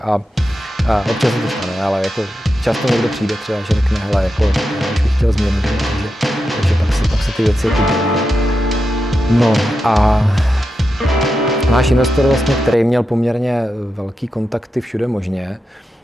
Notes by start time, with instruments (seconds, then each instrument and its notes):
0.37 kick, ride
0.79 kick, ride
1.06 snare
1.21 snare, ride
1.47 snare
1.62 ride
2.04 ride
2.46 kick, ride
2.72 snare
2.88 snare, ride
3.13 ride
3.29 ride
3.71 808-style bass C2, kick, ride
3.96 ride
4.13 kick, ride
4.38 808-style bass C2, snare
4.54 snare, ride
4.81 snare
4.96 808-style bass C2, ride
5.21 kick
5.38 ride
5.64 snare
5.79 snare, ride
6.21 snare, ride
6.48 snare
6.63 808-style bass E2, snare, ride
6.88 808-style bass G1, snare
7.04 808-style bass G1, kick, crash, ride
7.46 kick, ride
7.67 clean electric guitar A#3 D4
7.72 808-style bass G1, clean electric guitar F4, snare
7.76 clean electric guitar A4
7.88 snare, ride
8.14 snare
8.29 808-style bass G1, ride
8.71 ride
9.13 kick, ride
9.40 snare
9.55 snare, ride
9.79 ride
9.96 808-style bass A#1, ride
10.21 808-style bass G2
10.38 808-style bass C2, kick, ride
10.63 ride
10.79 kick, ride
11.00 clean electric guitar A#3 D4
11.05 808-style bass C2, clean electric guitar E4, snare
11.09 clean electric guitar G4
11.21 snare, ride
11.48 snare
11.63 808-style bass C2, ride
11.87 kick
12.04 ride
12.31 snare
12.46 snare, ride